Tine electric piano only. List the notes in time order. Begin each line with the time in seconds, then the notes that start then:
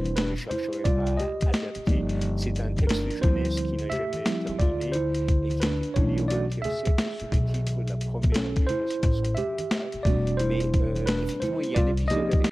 Already playing: G3 C4 D4 E4 B4 C5
0.16 D4 B4
0.50 E4 C5
0.84 F4 D5
1.17 G4 D#5
1.87 F3 A#3 D#4 D5
2.87 D4 A#4
3.22 F3 G3 C4 E4 C5
3.90 G4 E5
4.26 F3 G3 C4 E4
4.59 F4 D5
4.92 E4 C5
5.60 D4 B4
5.94 E3 A3 C#4 D4 E4 C#5
6.28 F#4 D5
6.62 G#4 E5
8.32 C#4 A4
8.66 E4 C5
9.35 G4 E5
10.03 G3 A3 C4 D4 F#4 D5
10.37 E4 C5
11.06 D4 B4
11.40 E4 C5
11.74 F4 D5
12.08 F3 A#3 D#4 G4 D5 D#5